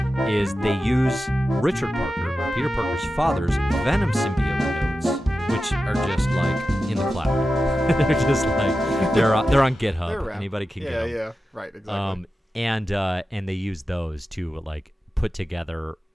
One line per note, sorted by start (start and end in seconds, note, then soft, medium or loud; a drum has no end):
0.00 0.20 C2 medium
0.00 0.05 A#4 medium
0.14 0.27 G3 medium
0.14 0.27 C4 medium
0.14 0.27 E4 medium
0.14 0.48 A#4 loud
0.38 0.65 G2 loud
0.47 0.49 C#5 loud
0.58 0.71 G3 medium
0.58 0.71 C4 medium
0.58 0.72 E4 medium
0.58 0.77 G#4 medium
0.77 1.47 G4 loud
0.77 0.81 G#4 medium
0.82 1.09 C2 loud
1.04 1.15 G3 medium
1.04 1.15 C4 medium
1.04 1.15 E4 medium
1.27 1.54 C2 loud
1.48 1.59 G3 loud
1.48 1.59 C4 medium
1.48 1.60 E4 loud
1.70 1.98 A#1 loud
1.70 1.81 G4 medium
1.81 1.92 G#4 loud
1.92 2.04 A#3 medium
1.92 2.04 C#4 medium
1.92 2.04 F4 medium
1.92 2.28 A#4 medium
2.17 2.43 F2 loud
2.26 2.38 C#5 medium
2.36 2.48 A#3 medium
2.36 2.48 C#4 medium
2.36 2.49 G#4 medium
2.36 2.61 C5 loud
2.59 2.72 A#1 medium
2.59 3.26 A#4 loud
2.81 3.01 F2 medium
2.81 2.93 A#3 medium
2.81 2.92 C#4 medium
2.81 2.93 F4 medium
3.03 3.23 E2 medium
3.25 3.45 C#2 medium
3.25 3.37 A#3 medium
3.25 3.38 C#4 medium
3.25 3.38 F4 loud
3.48 3.75 C#2 loud
3.48 3.60 G4 loud
3.48 kick medium
3.58 3.72 G#4 loud
3.70 3.82 G#3 medium
3.70 3.82 C#4 medium
3.70 3.82 F4 medium
3.70 4.07 A#4 loud
3.70 snare medium
3.93 4.20 G#1 loud
3.93 kick medium
3.93 snare soft
4.06 4.14 C5 medium
4.15 4.26 G#3 medium
4.15 4.26 C#4 medium
4.15 4.26 F4 medium
4.15 4.29 G#4 loud
4.15 snare loud
4.29 4.39 G#4 medium
4.37 4.64 C#2 loud
4.37 5.04 G4 loud
4.37 kick medium
4.58 4.70 G#3 medium
4.58 4.70 C#4 medium
4.58 4.71 F4 medium
4.58 snare medium
4.82 5.09 E2 loud
4.82 kick medium
5.03 5.15 G#3 medium
5.03 5.15 C#4 medium
5.03 5.15 F4 loud
5.03 snare loud
5.26 5.53 F2 loud
5.26 5.40 G4 medium
5.26 kick medium
5.38 5.51 G#4 loud
5.38 snare soft
5.47 5.59 G#3 medium
5.47 5.60 C4 medium
5.47 5.60 F4 medium
5.47 5.60 A#4 medium
5.47 snare loud
5.59 5.70 G#4 medium
5.71 5.99 C2 medium
5.71 5.77 G4 loud
5.71 kick medium
5.76 5.84 F4 medium
5.82 5.95 G4 medium
5.94 6.06 G#3 medium
5.94 6.06 C4 medium
5.94 6.07 F4 medium
5.94 6.06 G#4 medium
5.94 snare medium
6.06 6.17 A#4 loud
6.17 6.48 C2 loud
6.17 6.91 C5 loud
6.17 kick medium
6.17 snare medium
6.30 snare medium
6.42 6.55 G3 medium
6.42 6.56 C4 medium
6.42 6.56 E4 medium
6.42 snare medium
6.55 snare medium
6.68 7.02 G2 loud
6.68 kick medium
6.68 snare medium
6.81 snare medium
6.95 7.10 G3 medium
6.95 7.10 C4 medium
6.95 7.11 G4 loud
6.95 snare medium
7.10 snare medium
7.23 9.55 C2 medium
7.23 9.55 G3 medium
7.23 9.55 C4 medium
7.23 9.55 E4 loud
7.23 9.55 C5 medium
7.23 kick medium
7.23 crash medium
7.55 snare soft
7.66 snare soft
7.77 snare soft
7.89 snare soft
8.00 snare soft
8.12 snare medium
8.23 snare medium
8.34 snare medium
8.45 snare medium
8.57 snare medium
8.68 snare medium
8.79 snare medium
8.90 snare medium
9.02 snare medium
9.13 snare medium
9.24 snare medium
9.48 kick loud
9.48 crash medium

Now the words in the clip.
is they use Richard Parker, Peter Parker's father's Venom symbiote notes, which are just like in the cloud. they're just like they're on, they're on GitHub. they're. Anybody can yeah, get them. yeah, yeah. right, exactly. Um, and uh, and they use those to like put together.